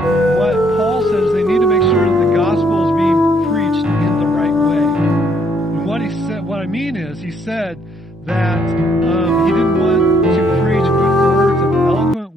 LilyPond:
<<
  \new Staff \with { instrumentName = "Alto flute" } { \time 4/4 \key g \lydian \tempo 4 = 61 b'8 a'8 gis'8 fis'8 f'8 e'4 d'8 | d'4 cis'2 r4 | r4 e'16 g'16 fis'8 a'8 g'4 f'16 ees'16 | }
  \new Staff \with { instrumentName = "Harp" } { \time 4/4 \key g \lydian << { r1 | r1 | a,,16 e,16 e16 b16 cis'16 e'16 cis'16 e'16 f,16 c16 f16 a16 c'16 ees'16 c'16 a16 | } \\ { <fis,, gis a cis' fis'>2 <g,, g a b d'>2 | <a,, e gis cis'>4 <a,, e gis cis'>2.~ | <a,, e gis cis'>2 r2 | } >> }
>>